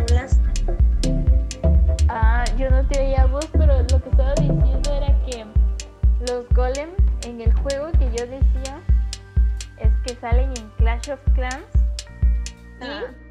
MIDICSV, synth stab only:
0, 0, Header, 1, 2, 480
1, 0, Start_track
1, 0, Key_signature, -1, "minor"
1, 0, Tempo, 476190
1, 1282, Time_signature, 4, 2, 24, 8
1, 13288, End_track
2, 0, Start_track
2, 0, Title_t, "Synth stab"
2, 0, Program_c, 0, 62
2, 1043, Note_on_c, 0, 50, 79
2, 1043, Note_on_c, 0, 53, 72
2, 1043, Note_on_c, 0, 60, 71
2, 1043, Note_on_c, 0, 64, 83
2, 1199, Note_off_c, 0, 50, 0
2, 1199, Note_off_c, 0, 53, 0
2, 1199, Note_off_c, 0, 60, 0
2, 1199, Note_off_c, 0, 64, 0
2, 1648, Note_on_c, 0, 50, 90
2, 1648, Note_on_c, 0, 53, 77
2, 1648, Note_on_c, 0, 60, 78
2, 1648, Note_on_c, 0, 64, 95
2, 1738, Note_off_c, 0, 50, 0
2, 1738, Note_off_c, 0, 53, 0
2, 1738, Note_off_c, 0, 60, 0
2, 1738, Note_off_c, 0, 64, 0
2, 3568, Note_on_c, 0, 53, 62
2, 3569, Note_on_c, 0, 50, 72
2, 3569, Note_on_c, 0, 60, 68
2, 3569, Note_on_c, 0, 64, 76
2, 3658, Note_off_c, 0, 53, 0
2, 3658, Note_off_c, 0, 60, 0
2, 3659, Note_off_c, 0, 50, 0
2, 3659, Note_off_c, 0, 64, 0
2, 4403, Note_on_c, 0, 50, 100
2, 4403, Note_on_c, 0, 53, 91
2, 4403, Note_on_c, 0, 60, 86
2, 4403, Note_on_c, 0, 64, 113
2, 4502, Note_off_c, 0, 50, 0
2, 4502, Note_off_c, 0, 53, 0
2, 4502, Note_off_c, 0, 60, 0
2, 4502, Note_off_c, 0, 64, 0
2, 4529, Note_on_c, 0, 50, 97
2, 4529, Note_on_c, 0, 53, 84
2, 4529, Note_on_c, 0, 60, 87
2, 4529, Note_on_c, 0, 64, 107
2, 4619, Note_off_c, 0, 50, 0
2, 4619, Note_off_c, 0, 53, 0
2, 4619, Note_off_c, 0, 60, 0
2, 4619, Note_off_c, 0, 64, 0
2, 13288, End_track
0, 0, End_of_file